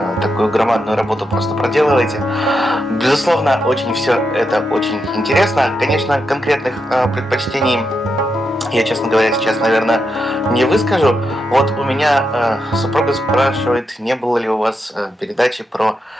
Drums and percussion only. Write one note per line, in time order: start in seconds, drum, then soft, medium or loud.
0.02 tabla te medium
0.17 tabla tin medium
0.17 tabla ge medium
0.76 tabla te medium
0.89 tabla te medium
1.03 tabla ke soft
1.17 tabla te medium
1.32 tabla tin medium
1.32 tabla ge medium
1.89 tabla na medium
1.89 tabla ge medium
2.18 tabla ge soft
2.47 tabla na medium
3.04 tabla tin medium
3.61 tabla na medium
4.18 tabla tin medium
4.75 tabla te medium
4.90 tabla te medium
5.04 tabla ke medium
5.18 tabla te medium
5.33 tabla na medium
5.33 tabla ge medium
5.60 tabla te medium
5.89 tabla tin medium
5.89 tabla ge medium
6.47 tabla te medium
6.62 tabla te soft
6.77 tabla ke medium
6.91 tabla te medium
7.05 tabla tin medium
7.05 tabla ge medium
7.33 tabla na medium
7.47 tabla ke medium
7.62 tabla na medium
7.62 tabla ge medium
7.90 tabla te medium
8.05 tabla ge soft
8.18 tabla na medium
8.77 tabla tin medium
9.32 tabla na medium
9.61 tabla na soft
9.89 tabla tin medium
10.46 tabla na medium
10.46 tabla ge medium
10.75 tabla ge medium
11.03 tabla na medium
11.03 tabla ge medium
11.32 tabla te medium
11.59 tabla tin medium
11.59 tabla ge medium
12.17 tabla na medium
12.72 tabla tin medium
12.72 tabla ge medium
13.00 tabla na medium
13.15 tabla ke medium
13.29 tabla na medium
13.29 tabla ge medium
13.57 tabla ge medium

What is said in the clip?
такую громадную работу просто проделываете. Безусловно, очень все это очень интересно. Конечно, конкретных предпочтений я, честно говоря, сейчас, наверное, не выскажу. Вот у меня э, супруга спрашивает, не было ли у вас э, передачи про